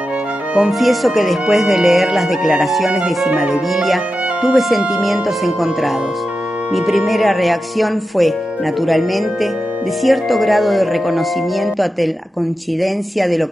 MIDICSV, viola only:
0, 0, Header, 1, 2, 480
1, 0, Start_track
1, 0, Key_signature, -5, "minor"
1, 0, Tempo, 647948
1, 300, Time_signature, 4, 2, 24, 8
1, 3180, Tempo, 658617
1, 6060, Tempo, 650054
1, 8640, End_track
2, 0, Start_track
2, 0, Title_t, "Viola"
2, 0, Program_c, 0, 41
2, 73, Note_on_c, 0, 73, 92
2, 184, Note_off_c, 0, 73, 0
2, 193, Note_on_c, 0, 77, 94
2, 304, Note_off_c, 0, 77, 0
2, 310, Note_on_c, 0, 75, 100
2, 538, Note_off_c, 0, 75, 0
2, 542, Note_on_c, 0, 77, 98
2, 777, Note_off_c, 0, 77, 0
2, 787, Note_on_c, 0, 75, 94
2, 1014, Note_off_c, 0, 75, 0
2, 1019, Note_on_c, 0, 78, 101
2, 1741, Note_on_c, 0, 82, 120
2, 1752, Note_off_c, 0, 78, 0
2, 1974, Note_off_c, 0, 82, 0
2, 1978, Note_on_c, 0, 81, 104
2, 2097, Note_off_c, 0, 81, 0
2, 2106, Note_on_c, 0, 78, 105
2, 2221, Note_off_c, 0, 78, 0
2, 2230, Note_on_c, 0, 77, 114
2, 2276, Note_off_c, 0, 77, 0
2, 2347, Note_on_c, 0, 73, 108
2, 2466, Note_on_c, 0, 75, 98
2, 2478, Note_off_c, 0, 73, 0
2, 2590, Note_on_c, 0, 72, 101
2, 2601, Note_off_c, 0, 75, 0
2, 2700, Note_off_c, 0, 72, 0
2, 2705, Note_on_c, 0, 73, 111
2, 2827, Note_on_c, 0, 77, 103
2, 2839, Note_off_c, 0, 73, 0
2, 2938, Note_off_c, 0, 77, 0
2, 2942, Note_on_c, 0, 75, 103
2, 3059, Note_off_c, 0, 75, 0
2, 3070, Note_on_c, 0, 78, 114
2, 3186, Note_on_c, 0, 77, 112
2, 3197, Note_off_c, 0, 78, 0
2, 3897, Note_off_c, 0, 77, 0
2, 3901, Note_on_c, 0, 72, 97
2, 4135, Note_off_c, 0, 72, 0
2, 4140, Note_on_c, 0, 72, 97
2, 4628, Note_on_c, 0, 70, 83
2, 4639, Note_off_c, 0, 72, 0
2, 5826, Note_off_c, 0, 70, 0
2, 6066, Note_on_c, 0, 70, 61
2, 6517, Note_off_c, 0, 70, 0
2, 6553, Note_on_c, 0, 75, 72
2, 7511, Note_on_c, 0, 73, 71
2, 7522, Note_off_c, 0, 75, 0
2, 7987, Note_on_c, 0, 72, 69
2, 7998, Note_off_c, 0, 73, 0
2, 8458, Note_off_c, 0, 72, 0
2, 8463, Note_on_c, 0, 72, 75
2, 8640, Note_off_c, 0, 72, 0
2, 8640, End_track
0, 0, End_of_file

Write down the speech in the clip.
Confieso que después de leer las declaraciones de Cimadevilla tuve sentimientos encontrados. Mi primera reacción fue, naturalmente, de cierto grado de reconocimiento ante la coincidencia de lo